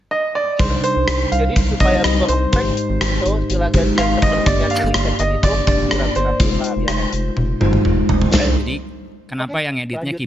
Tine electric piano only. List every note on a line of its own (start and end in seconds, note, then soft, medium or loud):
0.59 1.28 C3 medium
0.59 1.51 G3 medium
0.59 1.51 D4 medium
0.59 1.51 D#4 medium
0.59 1.52 C5 medium
1.80 2.49 G3 medium
1.80 2.49 C4 medium
1.80 2.49 D#4 medium
1.80 2.50 C5 medium
2.53 3.22 G#2 medium
2.53 3.45 G#3 medium
2.53 3.45 D#4 medium
2.53 3.45 G4 medium
2.53 3.45 C5 medium
3.73 4.43 G#3 medium
3.73 4.43 D#4 medium
3.73 4.43 G4 medium
3.73 4.43 C5 medium
4.46 5.15 G2 medium
4.46 5.38 A#3 medium
4.46 5.38 D4 medium
4.46 5.38 G4 medium
4.46 5.39 D5 medium
5.67 6.36 A#3 medium
5.67 6.36 D4 medium
5.67 6.37 G4 medium
5.67 6.37 D5 medium
6.40 7.32 G#3 medium
6.40 7.32 D#4 medium
6.40 7.32 F4 medium
6.40 7.32 C5 medium
7.60 8.30 G#3 medium
7.60 8.30 D#4 medium
7.60 8.30 F4 medium
7.60 8.30 C5 medium
8.33 8.56 C2 medium
8.33 8.56 G3 medium
8.33 8.56 D4 medium
8.33 8.56 D#4 medium
8.33 8.56 C5 medium